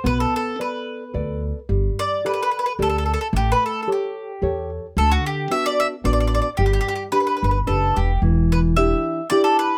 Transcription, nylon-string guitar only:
X:1
M:3/4
L:1/8
Q:"Swing" 1/4=110
K:G
V:1 name="Nylon-string guitar"
B,2 [ABd]2 [ABd]2 | G,2 [GAd]2 [GAd]2 | A,2 [GA^c]2 [GAc]2 | D,2 [B,DF]2 [B,DF]2 |
G,2 [DGB]2 [DGB]2 | [K:Em] E,2 [DEG]2 [DEG]2 |]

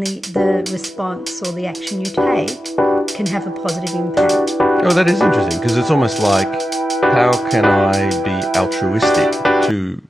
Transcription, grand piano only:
X:1
M:4/4
L:1/16
Q:"Swing 16ths" 1/4=99
K:Em
V:1 name="Grand piano"
z2 [DFGB] z8 z3 [DFGB] z | z2 [DFGB] z8 [DFGd]2 z [DFGB] z | z2 [DFGB] z8 z3 [DFGB] z | z2 [DFGB] z8 [DFGd]2 z [DFGB] z |]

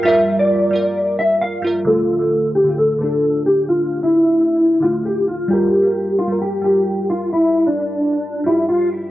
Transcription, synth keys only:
X:1
M:4/4
L:1/16
Q:1/4=132
K:Dm
V:1 name="Synth keys"
[G,FB]4- [G,FB] z [G,FB]6 z2 [G,FB]2 | [D,A,F]2 z [D,A,F]3 z [D,A,F]2 z [D,A,D]6 | z8 z2 [D,A,F]4- [D,A,F] z | [G,FB]2 z [G,FB]3 z [G,FB]2 z [G,FB]6 |
z8 z2 [G,FG]4- [G,FG] z |]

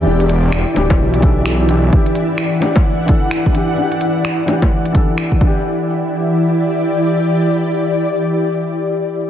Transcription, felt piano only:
X:1
M:4/4
L:1/8
Q:"Swing 16ths" 1/4=129
K:Em
V:1 name="Felt piano"
[E,DG]3 [E,DG]2 [E,DA]2 [E,DG] | [E,DG]3 [E,DG]2 [E,DA]2 [E,DG] | [E,DG]3 [E,DG]2 [E,DA]2 [E,DG]- | [E,DG]8- |
[E,DG]8 |]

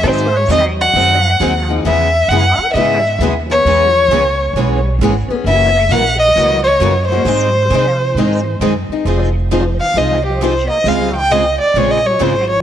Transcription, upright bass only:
X:1
M:4/4
L:1/8
Q:"Swing" 1/4=133
K:G#phr
V:1 name="Upright bass" clef=bass
G,,2 E,,2 F,,2 D,,2 | E,,2 F,, z G,,2 D,,2 | E,,2 C,,2 B,,,2 G,,, z | F,,,2 ^A,,,2 C,,2 F,,2 |
G,,2 ^B,,2 G,,2 F,, z | [K:Fm] F,,,4 C,,4 | D,,4 B,,,2 A,,,2 |]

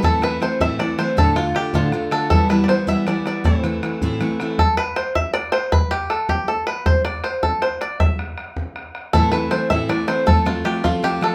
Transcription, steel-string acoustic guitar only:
X:1
M:6/8
L:1/8
Q:3/8=106
K:Am
V:1 name="Steel-string acoustic guitar"
[A,,E,A,CE] [E,A,CE] [E,A,CE] [A,,E,A,CE] [E,A,CE] [E,A,CE] | [D,,A,,D,A,DF] [D,A,DF] [D,A,DF] [D,,A,,D,A,DF] [D,A,DF] [D,A,DF] | [E,G,B,E] [E,G,B,E] [E,G,B,E] [E,G,B,E] [E,G,B,E] [E,G,B,E] | [A,,E,A,CE] [E,A,CE] [E,A,CE] [A,,E,A,CE] [E,A,CE] [E,A,CE] |
z6 | z6 | z6 | z6 |
[A,,E,A,CE] [E,A,CE] [E,A,CE] [A,,E,A,CE] [E,A,CE] [E,A,CE] | [F,A,CF] [F,A,CF] [F,A,CF] [F,A,CF] [F,A,CF] [F,A,CF] |]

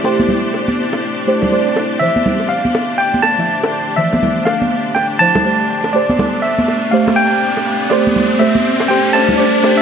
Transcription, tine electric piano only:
X:1
M:4/4
L:1/16
Q:"Swing 16ths" 1/4=122
K:Dm
V:1 name="Tine electric piano"
z16 | e4 f4 g2 a6 | e4 f4 g2 a6 | d4 e4 f2 g6 |
d4 e4 g2 a2 d3 e |]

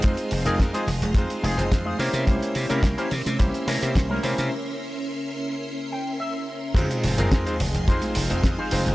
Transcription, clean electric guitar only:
X:1
M:4/4
L:1/16
Q:1/4=107
K:Fm
V:1 name="Clean electric guitar"
z3 [EFA] z [EFA] z4 [EFA]2 z [EFA] [D=EB]2- | [D=EB]2 z [DEB] z [DEB] z4 [DEB]2 z [DEB]3 | z8 z2 g2 =e4 | z3 [EFAc]3 z2 [EFAc]2 z3 [EFAc] z2 |]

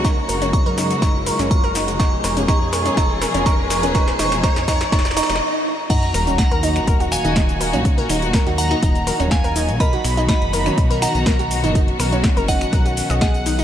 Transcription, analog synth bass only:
X:1
M:4/4
L:1/16
Q:1/4=123
K:Ebm
V:1 name="Analog synth bass" clef=bass
D,, z G,,,2 z G,,2 z G,,,2 z G,,,4 F,,,- | F,,, z F,,,2 z F,,2 z F,,,2 z F,,,4 E,,,- | E,,, z F,,,2 z F,,2 z F,,,2 z F,,, z4 | z2 E,,,2 z E,,2 z E,,,2 z E,,,4 D,,- |
D,, z E,,,2 z E,,2 z E,,,2 z E,,,4 C,,- | C,, z =B,,,2 z ^F,,,2 z B,,,2 z B,,,4 F,,,- | ^F,,, z =B,,,2 z F,,,2 z B,,,2 z B,,,4 F,,, |]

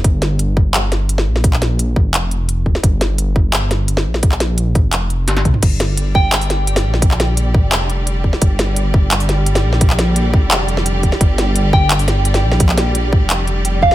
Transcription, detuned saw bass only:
X:1
M:4/4
L:1/16
Q:1/4=172
K:Gm
V:1 name="Detuned saw bass" clef=bass
G,,,12- G,,,2 B,,,2- | B,,,6- B,,, F,,,8 z | G,,,12- G,,,2 B,,,2- | B,,,6- B,,, F,,,4- F,,, G,,,2 C,, z |
G,,,12- G,,,2 B,,,2- | B,,,6- B,,, F,,,8 z | G,,,12- G,,,2 B,,,2- | B,,,6- B,,, F,,,8 z |
G,,,12- G,,,2 B,,,2- | B,,,6- B,,, F,,,8 z |]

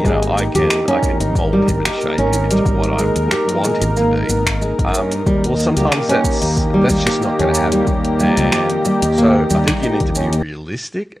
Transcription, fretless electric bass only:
X:1
M:4/4
L:1/16
Q:"Swing 16ths" 1/4=92
K:D#phr
V:1 name="Fretless electric bass" clef=bass
G,,,3 D,, z3 G,,,3 G,,, z2 G,,,3 | G,,,3 D,, z3 G,,,3 G,,,3 G,,, z2 | D,,3 C,, z3 D,,3 D,, z2 D,,3 | D,,3 C,, z3 D,,3 D,, z2 D,,3 |]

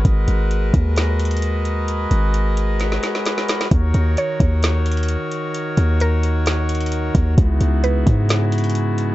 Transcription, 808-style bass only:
X:1
M:4/4
L:1/16
Q:1/4=131
K:D#phr
V:1 name="808-style bass" clef=bass
G,,,2 G,,,4 D,,8- D,,2- | D,,2 G,,,8 z6 | D,,2 D,,2 z2 D,,6- D,, z3 | z2 D,,12 D,,2 |
C,,2 C,,4 G,,8- G,,2 |]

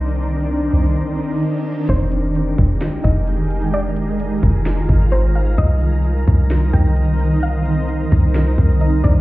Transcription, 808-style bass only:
X:1
M:4/4
L:1/8
Q:1/4=130
K:Fdor
V:1 name="808-style bass" clef=bass
C,,3 C,, z4 | F,,,3 F,,, z F,,,3- | F,,,3 F,,,2 A,,,3 | C,,3 C,,2 C,,3- |
C,,3 C,,2 C,,2 C,, |]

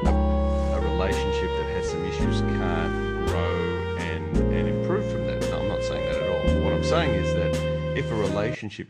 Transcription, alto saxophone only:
X:1
M:4/4
L:1/16
Q:"Swing" 1/4=56
K:Dblyd
V:1 name="Alto saxophone"
d2 B4 A2 G4 B3 z | c12- c2 E2 |]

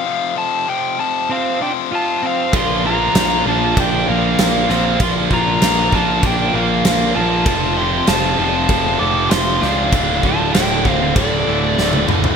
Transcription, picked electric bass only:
X:1
M:4/4
L:1/8
Q:1/4=97
K:F
V:1 name="Picked electric bass" clef=bass
z8 | B,,,2 B,,, B,,, B,,, B,,, B,,, B,,, | B,,, B,,, B,,, B,,, B,,, B,,, B,,, B,,, | F,,,2 F,,, F,,, F,,, F,,, F,,, ^C,, |
D,,, D,,, D,,, D,,, D,,, D,,, D,,, D,,, |]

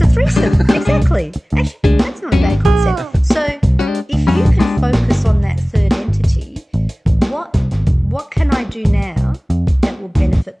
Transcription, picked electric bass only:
X:1
M:4/4
L:1/16
Q:1/4=92
K:Bb
V:1 name="Picked electric bass" clef=bass
B,,,3 C,, z C,,2 z2 D,, z D,, z2 F,, _A,,, | B,,,2 z4 C,, z2 D,, F,, B,,, z D,, B,,, G,,, | F,,,3 ^G,,, z G,,,2 z2 A,,, z A,,, z2 C,, G,,, | F,,,2 z4 A,,, z C,, z F,, z3 E,, A,,, |]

